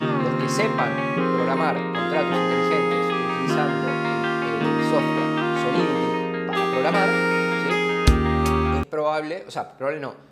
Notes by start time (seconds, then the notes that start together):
Already playing: A#3 C#4 G4
0.00 C#3 D#3 A#3 F4 G4
0.05 C4
0.20 A#3
0.40 C#4
0.60 A#3
0.78 C#4 G4
0.98 C#4
1.15 F3 C4 D#4 G4 G#4 A#4
1.20 C4
1.38 A#3
1.57 D#4
1.76 A#3
1.95 F4 G#4
2.14 D#4
2.30 F3 C4 D#4 G#4 C5 G5
2.36 G#4
2.51 A#3
2.71 D#4
2.91 A#3
3.10 G4 G#4
3.29 D#4
3.46 D#3 A#3 C#4 F4 G4
3.51 F4
3.69 A#3
3.88 C#4
4.05 A#3
4.24 G4
4.42 C#4
4.61 D#3 A#3 C#4 F4 A#4
4.65 D#4
4.79 A#3
4.99 C#4
5.17 A#3
5.37 G4
5.42 F4
5.56 C#4
5.74 F3 C4 D#4 G4 G#4 A#4
5.81 D#4
5.95 A#3
6.14 D#4
6.34 A#3
6.53 G4 G#4
6.73 D#4
6.91 F3 C4 D#4 G#4 A#4 C5 G5
7.12 A#3
7.31 D#4
7.52 A#3
7.70 G#4
7.89 D#4
8.05 D#2 D#3 A#3 C#4 F4 C#5 G5 A#5 D#6, kick, closed hi-hat
8.10 G4
8.25 A#3
8.45 C#4, closed hi-hat
8.65 A#3